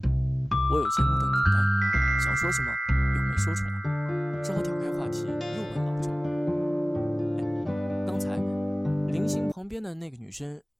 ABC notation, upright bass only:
X:1
M:4/4
L:1/8
Q:1/4=126
K:Ddor
V:1 name="Upright bass" clef=bass
C,,2 C,, z C,,2 G,,2 | C,,2 C,, z C,,2 G,,2 | z8 | z8 |
z8 |]